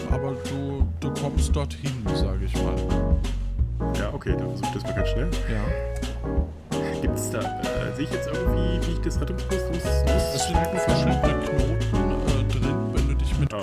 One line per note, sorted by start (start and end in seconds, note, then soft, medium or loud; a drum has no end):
0.10 0.76 F2 medium
0.10 0.77 G#4 soft
0.10 0.64 B4 medium
0.10 brush sweep soft
0.10 kick soft
0.45 snare soft
0.45 hi-hat pedal soft
0.80 1.32 E2 medium
0.80 brush sweep soft
0.80 kick soft
1.02 1.47 D3 soft
1.02 1.48 G#3 soft
1.02 1.48 A#3 soft
1.02 1.48 B3 medium
1.15 snare medium
1.15 hi-hat pedal medium
1.35 1.48 D2 medium
1.35 snare soft
1.50 2.02 D#2 medium
1.50 brush sweep soft
1.50 kick soft
1.85 snare medium
1.85 hi-hat pedal soft
2.05 2.18 C#2 medium
2.05 2.18 D#3 medium
2.05 2.18 F#3 medium
2.05 2.19 A#3 medium
2.05 2.19 C#4 medium
2.05 snare soft
2.19 2.86 A#1 medium
2.19 brush sweep soft
2.19 kick soft
2.54 2.89 D#3 medium
2.54 2.89 F#3 soft
2.54 2.89 A#3 soft
2.54 2.89 C#4 medium
2.54 snare medium
2.54 hi-hat pedal medium
2.77 snare soft
2.89 3.55 F#1 medium
2.89 3.08 E3 medium
2.89 3.09 G#3 medium
2.89 3.09 A#3 medium
2.89 3.09 C#4 medium
2.89 brush sweep soft
2.89 kick soft
2.89 snare soft
3.11 kick soft
3.24 snare soft
3.24 hi-hat pedal soft
3.59 4.11 A#1 medium
3.59 brush sweep soft
3.59 kick soft
3.80 3.92 E3 medium
3.80 3.92 G#3 medium
3.80 3.92 A#3 soft
3.80 3.93 C#4 medium
3.94 snare medium
3.94 hi-hat pedal medium
4.15 muted upright bass stroke soft
4.28 4.94 B1 medium
4.28 4.48 D#3 soft
4.28 4.48 F#3 soft
4.28 4.49 A#3 soft
4.28 4.49 C#4 medium
4.28 brush sweep soft
4.28 kick soft
4.63 4.68 G#5 medium
4.63 snare soft
4.63 hi-hat pedal soft
4.85 4.98 E5 medium
4.85 snare soft
4.97 5.64 F#1 medium
4.97 5.65 A#4 medium
4.97 5.64 D#5 medium
4.97 brush sweep soft
4.97 kick soft
5.32 snare medium
5.32 hi-hat pedal medium
5.63 6.33 A#1 medium
5.63 5.68 C5 soft
5.67 6.35 G#4 soft
5.67 6.20 C#5 medium
5.67 brush sweep soft
5.67 kick soft
6.02 snare soft
6.02 hi-hat pedal soft
6.24 6.36 D#3 medium
6.24 6.36 G3 soft
6.24 6.36 A#3 medium
6.24 6.36 C#4 medium
6.37 7.03 D#2 medium
6.37 brush sweep soft
6.37 kick soft
6.71 7.06 D#3 medium
6.71 7.06 G3 soft
6.71 7.07 A#3 soft
6.71 7.07 C#4 medium
6.71 snare medium
6.71 hi-hat pedal medium
6.94 snare soft
7.06 7.73 G#1 medium
7.06 8.03 F#3 soft
7.06 8.03 G#3 soft
7.06 8.04 B3 soft
7.06 8.04 D#4 medium
7.06 brush sweep soft
7.06 kick soft
7.40 snare soft
7.40 hi-hat pedal soft
7.45 7.63 F#5 medium
7.63 8.30 B4 medium
7.63 8.14 D#5 medium
7.63 snare medium
7.63 ride medium
7.75 8.42 B1 medium
7.75 brush sweep soft
8.11 8.32 C#5 medium
8.11 snare medium
8.11 hi-hat pedal soft
8.33 9.47 F#4 soft
8.33 9.47 B4 medium
8.33 snare soft
8.45 9.12 G#1 medium
8.45 9.42 F#3 medium
8.45 9.42 G#3 soft
8.45 9.43 B3 medium
8.45 9.43 D#4 medium
8.45 brush sweep soft
8.45 kick soft
8.81 snare medium
8.81 hi-hat pedal soft
9.15 9.81 B1 medium
9.15 brush sweep soft
9.15 kick soft
9.38 snare soft
9.49 9.83 F#4 medium
9.49 9.82 C#5 medium
9.49 snare medium
9.49 hi-hat pedal medium
9.73 snare soft
9.84 10.18 C#2 medium
9.84 10.08 G#4 medium
9.84 10.08 B4 medium
9.84 10.07 D#5 medium
9.84 brush sweep medium
9.84 kick soft
9.84 snare soft
10.06 10.73 G#4 medium
10.06 10.55 B4 medium
10.06 10.42 E5 loud
10.06 snare medium
10.06 ride medium
10.18 10.53 D#2 medium
10.18 hi-hat pedal medium
10.40 10.45 F#5 medium
10.53 10.87 E2 medium
10.53 10.75 B4 medium
10.53 10.73 E5 medium
10.53 10.74 G#5 medium
10.53 brush sweep soft
10.53 kick soft
10.53 snare soft
10.75 11.21 G#4 medium
10.75 11.21 B4 medium
10.75 11.08 E5 loud
10.88 11.22 C#2 medium
10.88 11.08 E3 medium
10.88 11.09 G#3 medium
10.88 11.09 B3 medium
10.88 11.09 D#4 medium
10.88 kick soft
10.88 snare medium
10.88 hi-hat pedal medium
11.09 11.22 F#5 medium
11.09 snare soft
11.23 11.43 B1 medium
11.23 11.43 A3 medium
11.23 11.43 C#4 soft
11.23 11.43 D4 medium
11.23 11.46 F#4 medium
11.23 11.46 A4 medium
11.23 11.46 D5 medium
11.23 brush sweep soft
11.23 kick soft
11.23 snare soft
11.43 12.46 C#5 medium
11.43 muted upright bass stroke soft
11.47 11.94 F#4 soft
11.47 11.91 A4 soft
11.58 11.92 A1 loud
11.58 kick soft
11.58 snare medium
11.58 hi-hat pedal soft
11.80 snare soft
11.92 12.26 E1 medium
11.92 12.45 G#3 medium
11.92 12.45 C#4 medium
11.92 12.45 D4 medium
11.92 12.46 F#4 medium
11.92 brush sweep soft
11.92 kick soft
11.92 snare soft
12.27 12.61 G#1 medium
12.27 kick soft
12.27 snare medium
12.27 hi-hat pedal medium
12.49 snare soft
12.62 12.96 A1 medium
12.62 13.47 B3 medium
12.62 13.47 C#4 soft
12.62 13.47 E4 soft
12.62 13.47 F#4 medium
12.62 brush sweep soft
12.62 kick soft
12.62 snare soft
12.96 13.30 B1 medium
12.96 kick soft
12.96 snare medium
12.96 hi-hat pedal medium
13.32 13.47 C#2 medium
13.32 brush sweep soft
13.32 kick soft
13.32 snare soft